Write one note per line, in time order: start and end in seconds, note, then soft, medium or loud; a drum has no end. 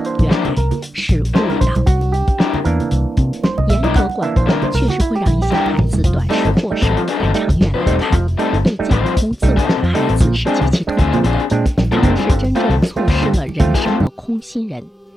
0.00 0.53 E3 medium
0.00 0.53 A#3 medium
0.00 0.53 D4 medium
0.05 0.59 C5 medium
0.05 closed hi-hat medium
0.19 0.29 A#1 medium
0.19 kick medium
0.19 closed hi-hat soft
0.29 0.46 G3 medium
0.29 0.46 D4 medium
0.29 0.47 E4 medium
0.29 0.47 A#4 medium
0.29 snare loud
0.45 muted fingered electric bass stroke soft
0.45 closed hi-hat soft
0.45 low conga medium
0.57 0.69 C2 loud
0.57 0.81 A#4 medium
0.57 closed hi-hat medium
0.71 closed hi-hat medium
0.71 low conga medium
0.82 closed hi-hat loud
0.98 muted conga soft
1.09 1.31 A#1 medium
1.09 kick medium
1.09 closed hi-hat medium
1.24 snare soft
1.24 closed hi-hat medium
1.34 1.55 G3 loud
1.34 1.55 D4 medium
1.34 1.56 E4 loud
1.34 1.56 A#4 loud
1.34 1.50 C5 medium
1.34 snare loud
1.34 muted conga soft
1.34 high conga medium
1.49 1.61 A#4 loud
1.49 closed hi-hat soft
1.49 high conga medium
1.61 1.73 A#1 loud
1.61 1.88 C5 loud
1.61 kick medium
1.61 closed hi-hat medium
1.61 low conga medium
1.75 1.85 B1 medium
1.75 closed hi-hat medium
1.75 high conga medium
1.86 2.21 C2 loud
1.86 2.14 F#4 loud
1.86 kick loud
1.86 closed hi-hat loud
1.86 muted conga soft
2.01 closed hi-hat soft
2.01 muted conga soft
2.12 2.66 G4 medium
2.12 closed hi-hat medium
2.28 kick loud
2.28 closed hi-hat soft
2.39 2.55 G3 medium
2.39 2.55 D4 medium
2.39 2.56 E4 medium
2.39 2.56 A#4 medium
2.39 snare loud
2.54 muted fingered electric bass stroke soft
2.54 closed hi-hat soft
2.54 low conga medium
2.65 2.78 E2 medium
2.65 4.20 E3 medium
2.65 4.21 A#3 medium
2.65 4.22 D4 medium
2.65 2.89 A#4 medium
2.65 closed hi-hat medium
2.80 closed hi-hat medium
2.80 low conga medium
2.91 3.04 C2 medium
2.91 closed hi-hat medium
3.17 3.30 C3 loud
3.17 kick medium
3.17 closed hi-hat medium
3.33 snare soft
3.33 closed hi-hat medium
3.43 3.58 C5 medium
3.43 snare loud
3.43 muted conga soft
3.43 high conga medium
3.58 3.69 C2 medium
3.58 3.70 D#5 loud
3.58 muted conga soft
3.58 high conga medium
3.69 3.84 A#1 medium
3.69 3.85 E5 loud
3.69 kick medium
3.69 closed hi-hat medium
3.69 low conga medium
3.83 3.96 B1 medium
3.83 3.98 G3 medium
3.83 3.97 D4 medium
3.83 3.97 E4 medium
3.83 3.97 A#4 medium
3.83 3.96 D#5 loud
3.83 closed hi-hat soft
3.83 high conga medium
3.96 4.08 C2 loud
3.96 4.23 F#5 loud
3.96 kick loud
3.96 closed hi-hat loud
4.10 closed hi-hat soft
4.10 muted conga soft
4.22 4.96 E3 medium
4.22 4.96 A#3 soft
4.22 4.96 D4 medium
4.22 4.37 E5 loud
4.22 closed hi-hat medium
4.36 4.46 A#1 medium
4.36 4.48 C5 loud
4.36 kick loud
4.36 closed hi-hat soft
4.46 4.63 G3 medium
4.46 4.63 D4 loud
4.46 4.64 E4 medium
4.46 4.64 A#4 medium
4.46 4.63 A#4 medium
4.46 snare loud
4.62 4.75 C5 medium
4.62 muted fingered electric bass stroke soft
4.62 closed hi-hat soft
4.62 low conga medium
4.74 4.86 C2 loud
4.74 4.88 A#4 loud
4.74 open hi-hat medium
4.88 5.01 F#4 medium
4.88 closed hi-hat soft
4.88 low conga medium
5.00 5.15 E4 medium
5.00 kick medium
5.00 closed hi-hat loud
5.15 5.27 G4 medium
5.15 closed hi-hat soft
5.26 5.48 A#1 medium
5.26 5.41 E4 medium
5.26 kick medium
5.26 closed hi-hat medium
5.26 high conga medium
5.42 5.53 G4 medium
5.42 snare soft
5.42 closed hi-hat medium
5.51 5.67 G3 loud
5.51 5.68 D4 loud
5.51 5.68 E4 loud
5.51 5.68 G4 medium
5.51 5.68 A#4 loud
5.51 snare medium
5.51 high conga medium
5.66 5.92 A#4 medium
5.66 high conga medium
5.77 5.91 A#1 medium
5.77 mid tom loud
5.77 low conga medium
5.93 6.03 E1 medium
5.93 floor tom loud
5.93 high conga medium
6.04 6.26 F1 loud
6.04 6.19 F3 medium
6.04 kick loud
6.04 closed hi-hat loud
6.20 closed hi-hat soft
6.29 6.45 G3 medium
6.29 6.44 G3 medium
6.29 6.44 A3 medium
6.29 6.46 C4 medium
6.29 6.46 D#4 medium
6.29 6.44 D#4 medium
6.29 6.46 A4 medium
6.29 closed hi-hat medium
6.45 6.54 G1 medium
6.45 6.50 A3 soft
6.45 6.50 D#4 soft
6.45 closed hi-hat soft
6.57 snare loud
6.70 6.82 G3 medium
6.70 6.82 A3 medium
6.70 6.82 D#4 medium
6.70 muted fingered electric bass stroke soft
6.81 6.95 A1 medium
6.81 6.98 G3 medium
6.81 6.98 C4 medium
6.81 6.98 D#4 medium
6.81 6.98 A4 medium
6.81 kick loud
6.81 closed hi-hat medium
6.97 7.08 F3 medium
6.97 closed hi-hat medium
7.08 7.29 G3 medium
7.08 7.29 C4 medium
7.08 7.29 D#4 loud
7.08 7.29 A4 loud
7.08 closed hi-hat loud
7.23 7.32 G1 medium
7.23 closed hi-hat soft
7.34 7.49 G3 medium
7.34 7.49 A3 medium
7.34 7.49 D#4 medium
7.34 closed hi-hat medium
7.49 7.59 F1 medium
7.49 kick medium
7.49 closed hi-hat medium
7.60 7.72 G1 medium
7.60 7.66 A3 soft
7.60 7.66 D#4 soft
7.60 snare loud
7.74 7.86 F3 medium
7.74 7.95 G3 medium
7.74 7.94 C4 medium
7.74 7.94 D#4 medium
7.74 7.94 C5 medium
7.86 7.99 E1 medium
7.86 8.00 G3 medium
7.86 8.01 A3 medium
7.86 8.01 D#4 medium
7.86 kick medium
7.86 closed hi-hat medium
8.01 8.12 G3 medium
8.01 8.11 C4 medium
8.01 8.11 D#4 medium
8.01 8.11 A4 medium
8.01 closed hi-hat medium
8.12 8.34 F1 loud
8.12 8.26 F3 medium
8.12 kick loud
8.12 closed hi-hat loud
8.28 closed hi-hat soft
8.38 8.54 G3 medium
8.38 8.53 G3 medium
8.38 8.52 A3 medium
8.38 8.54 C4 medium
8.38 8.54 D#4 medium
8.38 8.52 D#4 medium
8.38 8.55 A4 medium
8.38 closed hi-hat medium
8.53 8.63 G1 medium
8.53 8.58 A3 soft
8.53 8.58 D#4 soft
8.53 closed hi-hat soft
8.66 snare loud
8.79 8.90 G3 medium
8.79 8.90 A3 medium
8.79 8.90 D#4 medium
8.79 muted fingered electric bass stroke soft
8.90 9.03 A1 loud
8.90 9.11 G3 loud
8.90 9.11 C4 medium
8.90 9.11 D#4 medium
8.90 9.12 C5 medium
8.90 kick loud
8.90 closed hi-hat medium
9.05 9.16 F3 medium
9.05 closed hi-hat medium
9.17 kick loud
9.17 closed hi-hat loud
9.31 muted fingered electric bass stroke soft
9.31 closed hi-hat soft
9.42 9.55 C2 medium
9.42 9.57 G3 medium
9.42 9.57 A3 medium
9.42 9.57 D#4 medium
9.42 kick medium
9.42 closed hi-hat medium
9.56 9.77 G3 medium
9.56 9.77 C4 medium
9.56 9.76 D#4 medium
9.56 9.76 A4 medium
9.56 kick medium
9.56 snare soft
9.56 closed hi-hat medium
9.69 9.75 A3 soft
9.69 9.74 D#4 soft
9.69 snare loud
9.83 9.93 F2 medium
9.83 9.94 F3 medium
9.83 closed hi-hat soft
9.93 10.10 G3 medium
9.93 10.09 G3 medium
9.93 10.09 A3 medium
9.93 10.11 C4 loud
9.93 10.11 D#4 medium
9.93 10.09 D#4 medium
9.93 10.11 A4 medium
9.93 closed hi-hat loud
10.09 10.21 A1 medium
10.09 closed hi-hat medium
10.21 10.42 A#1 loud
10.21 10.35 A#2 medium
10.21 10.35 F3 medium
10.21 kick loud
10.21 closed hi-hat medium
10.36 closed hi-hat soft
10.45 10.62 F3 medium
10.45 10.61 G#3 medium
10.45 10.62 C4 medium
10.45 10.60 C4 medium
10.45 10.63 D4 medium
10.45 10.60 D4 medium
10.45 10.63 G#4 medium
10.45 closed hi-hat medium
10.61 10.71 C2 medium
10.61 10.66 C4 soft
10.61 10.66 D4 soft
10.61 closed hi-hat soft
10.73 snare loud
10.73 muted conga soft
10.87 10.98 G#3 medium
10.87 10.99 C4 medium
10.87 10.99 D4 medium
10.87 muted fingered electric bass stroke soft
10.98 11.11 D2 loud
10.98 11.14 F3 loud
10.98 11.15 C4 medium
10.98 11.15 D4 medium
10.98 11.15 G#4 loud
10.98 kick medium
10.98 closed hi-hat medium
11.13 11.25 A#2 medium
11.13 11.25 F3 medium
11.13 closed hi-hat medium
11.13 low conga medium
11.24 11.37 A#1 medium
11.24 11.40 F3 medium
11.24 11.41 C4 medium
11.24 11.41 D4 medium
11.24 11.41 G#4 medium
11.24 closed hi-hat loud
11.40 closed hi-hat soft
11.50 11.64 A#2 loud
11.50 11.65 G#3 medium
11.50 11.66 C4 medium
11.50 11.66 D4 loud
11.50 closed hi-hat medium
11.66 kick medium
11.66 snare soft
11.66 closed hi-hat medium
11.77 11.90 A#1 medium
11.77 11.83 C4 soft
11.77 11.83 D4 soft
11.77 snare loud
11.77 high conga medium
11.92 12.03 A#2 medium
11.92 12.03 F3 medium
11.92 12.12 F3 medium
11.92 12.12 C4 medium
11.92 12.11 D4 medium
11.92 12.11 A#4 medium
11.92 closed hi-hat soft
11.92 muted conga soft
11.92 high conga medium
12.03 12.15 F#1 loud
12.03 12.17 G#3 medium
12.03 12.18 C4 medium
12.03 12.18 D4 medium
12.03 kick medium
12.03 closed hi-hat loud
12.03 low conga medium
12.18 12.29 F3 medium
12.18 12.29 C4 medium
12.18 12.28 D4 medium
12.18 12.28 G#4 medium
12.18 closed hi-hat soft
12.18 high conga medium
12.29 12.51 G1 loud
12.29 12.44 G2 medium
12.29 12.44 D3 medium
12.29 kick loud
12.29 closed hi-hat loud
12.44 closed hi-hat soft
12.44 muted conga soft
12.55 12.71 G3 medium
12.55 12.70 A3 medium
12.55 12.69 C4 medium
12.55 12.72 C4 medium
12.55 12.70 F4 medium
12.55 12.72 F4 medium
12.55 12.72 A4 loud
12.55 closed hi-hat medium
12.69 12.79 C2 medium
12.69 12.75 C4 soft
12.69 12.75 F4 soft
12.69 closed hi-hat soft
12.82 snare loud
12.82 muted conga soft
12.96 13.07 A3 medium
12.96 13.08 C4 medium
12.96 13.08 F4 medium
12.96 muted fingered electric bass stroke soft
12.96 closed hi-hat soft
12.96 muted conga soft
13.08 13.20 D2 loud
13.08 13.24 G3 medium
13.08 13.24 C4 medium
13.08 13.25 F4 loud
13.08 13.25 C5 loud
13.08 kick loud
13.08 open hi-hat medium
13.22 13.33 G2 medium
13.22 13.33 D3 medium
13.22 closed hi-hat medium
13.22 low conga medium
13.34 kick medium
13.34 closed hi-hat medium
13.48 muted fingered electric bass stroke soft
13.48 muted conga soft
13.59 13.72 D#2 medium
13.59 13.74 A3 medium
13.59 13.74 C4 medium
13.59 13.74 F4 loud
13.59 kick medium
13.59 closed hi-hat medium
13.59 high conga medium
13.74 13.94 G3 medium
13.74 13.94 C4 medium
13.74 13.94 F4 medium
13.74 13.94 A4 medium
13.74 kick loud
13.74 snare soft
13.74 closed hi-hat medium
13.85 14.00 C4 medium
13.85 14.00 F4 medium
13.85 snare medium
13.85 high conga medium
14.00 14.07 G2 medium
14.00 14.07 D3 medium
14.00 high tom medium
14.00 high conga medium